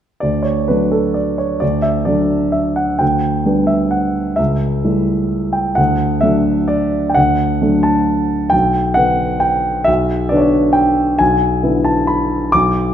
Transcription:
0.20 D2 D5
0.43 C#5
0.68 F#3 A3 D4 B4
0.92 A4
1.14 D5
1.38 C#5
1.60 D2 D5
1.82 E5
2.05 F#3 A3 D4 D5
2.52 E5
2.76 F#5
2.99 D2 G5
3.46 G3 B3 D4
3.67 E5
3.91 F#5
4.36 C#2 E5
4.84 G3 A3 E4
5.53 G5
5.75 D2 F#5
6.21 F#3 A3 D4 E5
6.68 D5
7.09 G5
7.15 D2 F#5
7.62 F#3 A3 D4
7.83 A5
8.50 B1 G5
8.94 D3 B3 D4 F#5
9.40 G5
9.84 B1 E5
10.29 D3 B3 D4 D5
10.37 C#5
10.41 D5
10.73 G5
11.19 B1 G#5
11.63 D3 B3 E4
11.84 A5
12.07 B5
12.52 B1 D6

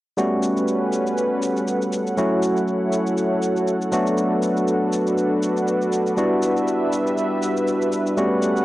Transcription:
0.17 G3 A3 B3 C#4 F#4 A4 B4 F#5, cabasa
0.43 cabasa
0.57 cabasa
0.68 cabasa
0.93 cabasa
1.07 cabasa
1.18 cabasa
1.43 cabasa
1.57 cabasa
1.68 cabasa
1.82 cabasa
1.93 cabasa
2.07 cabasa
2.17 F#3 A3 C#4 E4 F#4 C#5, cabasa
2.43 cabasa
2.57 cabasa
2.68 cabasa
2.93 cabasa
3.07 cabasa
3.18 cabasa
3.43 cabasa
3.57 cabasa
3.68 cabasa
3.82 cabasa
3.92 F#3 A3 B3 D4 F#4 B4, cabasa
4.07 cabasa
4.18 cabasa
4.43 cabasa
4.57 cabasa
4.68 cabasa
4.93 cabasa
5.07 cabasa
5.18 cabasa
5.43 cabasa
5.57 cabasa
5.68 cabasa
5.82 cabasa
5.93 cabasa
6.07 cabasa
6.17 G3 B3 D4 E4 F#4 E5, cabasa
6.43 cabasa
6.57 cabasa
6.68 cabasa
6.93 cabasa
7.07 cabasa
7.18 cabasa
7.43 cabasa
7.57 cabasa
7.68 cabasa
7.82 cabasa
7.92 cabasa
8.07 cabasa
8.17 G3 A3 B3 C#4 F#4 A4 F#5, cabasa
8.43 cabasa
8.57 cabasa

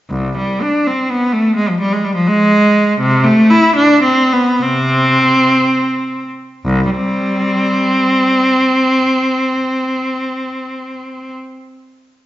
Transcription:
0.10 C2
0.37 G3
0.62 D4
0.87 C4
1.10 B3
1.32 A3
1.56 G#3
1.69 F3
1.80 G3
1.93 G#3
2.04 G3
2.15 F3
2.28 G#3
3.00 C3
3.24 A3
3.50 E4
3.76 D4
4.03 C4
4.33 B3
4.62 C3 C4
6.65 C2
6.90 G3 C4

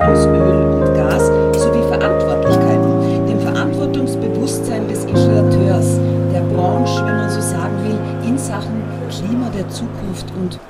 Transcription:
0.01 D#2 D#3 D#5
0.07 G#3 C#4 G#4 A#4
0.13 F4
0.41 C#5
0.82 C5
1.20 A#4
1.61 C#5
2.03 D#5
2.45 A2 E3 G3 E4 G4 C#5
2.49 B3 C#4 F#5
3.78 G4
4.22 A4
4.67 B4
5.13 G#2 D#3 A#3 C4 F4 C5
6.51 G#4
6.59 C5
6.67 F5
6.76 G#5
6.86 C6
6.97 F6
7.08 G#6

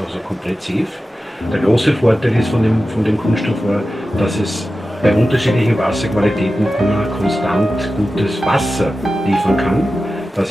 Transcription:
1.40 F2 D#3
1.48 G#3 G4
2.34 F2 D#3 A3 F#4
3.23 A#2 F3 G#3 C4 C#4 D#4
3.68 A#4
3.80 G#4
3.91 G4
4.03 F4
4.13 F#2 E3 G#3 A#3 D#4
5.02 F2 F3 G#4 D#5
5.46 F3 G3 G#3 D#4 C5
5.77 C#5
5.91 C2
6.22 C5
6.35 F3 G3 G#3 D#4
6.66 C#5
6.74 D5
6.79 C2 G#4 D#5
7.24 F3 G3 G#3 D#4 F5
7.53 G#4 D#5
7.70 C2
8.14 F3 G3 G#3 D#4
8.43 G5
8.59 C2
9.02 F3 G3 G#3 D#4 G5
9.33 G#5
9.47 C2 C3 G#4 F5
9.91 F3 G3 G#3 D#4

